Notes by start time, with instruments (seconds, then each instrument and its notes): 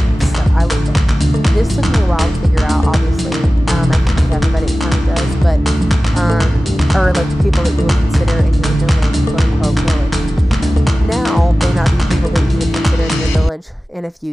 Already playing: detuned saw bass A1, ambient pad D3 F3 A3 F4
0.21 kick, clap, open hi-hat, mid tom, muted conga, djembe slap, high conga, djembe bass, low conga, shaker
0.35 kalimba D4, clap, djembe tone, shaker
0.46 kalimba D4, kick, shaker
0.60 kalimba D4, open hi-hat, muted conga, djembe tone
0.71 detuned saw bass A1, kalimba A4, clap, open hi-hat, shaker
0.85 shaker
0.95 detuned saw bass A1, kick, clap, muted conga, djembe tone, shaker
1.09 detuned saw bass A1, kalimba A3, clap
1.20 detuned saw bass D2, kalimba D4, open hi-hat, mid tom, djembe tone, shaker
1.34 kalimba A4, muted conga, shaker
1.45 detuned saw bass A1, ambient pad C3 G3 E4, kalimba E4, kick, clap, shaker
1.60 djembe tone
1.69 open hi-hat, muted conga, high conga, shaker
1.83 detuned saw bass E1, kalimba D4, clap, high conga, djembe tone, shaker
1.95 kalimba D4, kick, clap, shaker
2.09 kalimba D4
2.19 kalimba A4, clap, open hi-hat, muted conga, djembe tone, high conga, shaker
2.34 shaker
2.44 kick, djembe tone, shaker
2.58 kalimba A3, clap, muted conga, low conga
2.69 detuned saw bass D2, kalimba D4, open hi-hat, djembe slap, shaker
2.82 kalimba A4, mid tom, djembe tone, djembe bass, shaker
2.94 kalimba E4, kick, clap, muted conga, high conga, shaker
3.08 djembe tone, low conga
3.18 open hi-hat, djembe slap, high conga, shaker
3.32 kalimba D4, clap, muted conga, shaker
3.44 detuned saw bass A1, kalimba D4, kick, djembe tone, shaker
3.58 kalimba D4
3.68 kalimba A4, clap, open hi-hat, muted conga, djembe slap, djembe tone, high conga, shaker
3.82 detuned saw bass E1, high conga, shaker
3.93 kick, clap, shaker
4.07 kalimba A3, clap, djembe tone
4.17 kalimba D4, kick, clap, open hi-hat, mid tom, muted conga, djembe slap, high conga, djembe bass, low conga, shaker
4.32 kalimba A4, djembe tone, shaker
4.43 kalimba E4, kick, clap, shaker
4.56 open hi-hat, muted conga
4.67 detuned saw bass C2, open hi-hat, djembe tone, shaker
4.81 kalimba D4, clap, shaker
4.92 kalimba D4, kick, clap, muted conga, djembe tone, shaker
5.06 detuned saw bass A1, kalimba D4
5.16 detuned saw bass C2, kalimba A4, clap, open hi-hat, mid tom, shaker
5.31 muted conga, djembe tone, shaker
5.41 detuned saw bass D2, ambient pad D3 F3, kalimba D4, kick, djembe tone, shaker
5.56 kalimba D4
5.66 kalimba A4, clap, open hi-hat, muted conga, high conga, shaker
5.80 detuned saw bass A1, high conga, djembe tone, shaker
5.91 kick, clap, shaker
6.05 kalimba A3, clap, djembe tone
6.16 kalimba D4, open hi-hat, muted conga, high conga, shaker
6.30 kalimba A4, shaker
6.41 kalimba F4, kick, clap, djembe tone, shaker
6.55 muted conga, low conga
6.66 detuned saw bass G2, open hi-hat, djembe slap, djembe tone, shaker
6.79 kalimba D4, clap, mid tom, djembe bass, shaker
6.90 kalimba D4, kick, clap, muted conga, high conga, shaker
7.04 kalimba D4, djembe tone, low conga
7.15 kalimba A4, clap, open hi-hat, djembe slap, high conga, shaker
7.30 muted conga, djembe tone, shaker
7.40 detuned saw bass D2, ambient pad G3, kick, shaker
7.54 kalimba A3, clap
7.65 kalimba D4, open hi-hat, muted conga, djembe slap, high conga, djembe tone, shaker
7.79 detuned saw bass A1, kalimba A4, high conga, shaker
7.89 kalimba F4, kick, clap, djembe tone, shaker
8.15 kick, clap, open hi-hat, mid tom, muted conga, djembe slap, high conga, djembe bass, low conga, shaker
8.28 kalimba D4, clap, djembe tone, shaker
8.39 kalimba D4, kick, shaker
8.53 kalimba D4, open hi-hat, muted conga, djembe tone
8.64 detuned saw bass A1, kalimba A4, clap, open hi-hat, shaker
8.79 shaker
8.89 detuned saw bass A1, kick, clap, djembe tone, shaker
9.02 detuned saw bass A1, kalimba A3, clap
9.13 detuned saw bass D2, kalimba D4, open hi-hat, mid tom, djembe tone, shaker
9.27 kalimba A4, muted conga, shaker
9.38 detuned saw bass A1, ambient pad C3 A3 E4, kalimba E4, kick, clap, shaker
9.52 djembe tone
9.63 open hi-hat, muted conga, high conga, shaker
9.77 detuned saw bass E1, kalimba D4, clap, djembe tone, high conga, shaker
9.88 kalimba D4, kick, clap, shaker
10.02 kalimba D4
10.12 kalimba A4, clap, open hi-hat, muted conga, high conga, djembe tone, shaker
10.28 shaker
10.38 kick, djembe tone, shaker
10.51 kalimba A3, clap, muted conga, low conga
10.62 detuned saw bass D2, kalimba D4, open hi-hat, djembe slap, shaker
10.76 kalimba A4, mid tom, djembe tone, djembe bass, shaker
10.87 kalimba E4, kick, clap, muted conga, high conga, shaker
11.01 djembe tone, low conga
11.11 open hi-hat, djembe slap, high conga, shaker
11.25 kalimba D4, clap, muted conga, shaker
11.36 detuned saw bass A1, kalimba D4, ambient pad D4, kick, djembe tone, shaker
11.51 kalimba D4
11.61 kalimba A4, clap, open hi-hat, muted conga, djembe slap, djembe tone, high conga, shaker
11.75 detuned saw bass E1, high conga, shaker
11.86 kick, clap, shaker
12.00 kalimba A3, clap, djembe tone
12.10 kalimba D4, kick, clap, open hi-hat, mid tom, muted conga, djembe slap, high conga, low conga, djembe bass, shaker
12.25 kalimba A4, djembe tone, shaker
12.36 detuned saw bass C2, kalimba E4, kick, clap, mid tom, reverse cymbal, shaker
12.50 open hi-hat, muted conga, high conga
12.60 detuned saw bass A1, open hi-hat, djembe tone, shaker
12.74 kalimba E4, clap, shaker
12.85 kalimba D4, kick, clap, muted conga, djembe tone, shaker
12.99 kalimba A4
13.10 kalimba D4, clap, open hi-hat, mid tom, shaker
13.24 detuned saw bass A1, muted conga, djembe tone, shaker
13.35 detuned saw bass D2, kalimba D4, kick, crash, djembe tone, shaker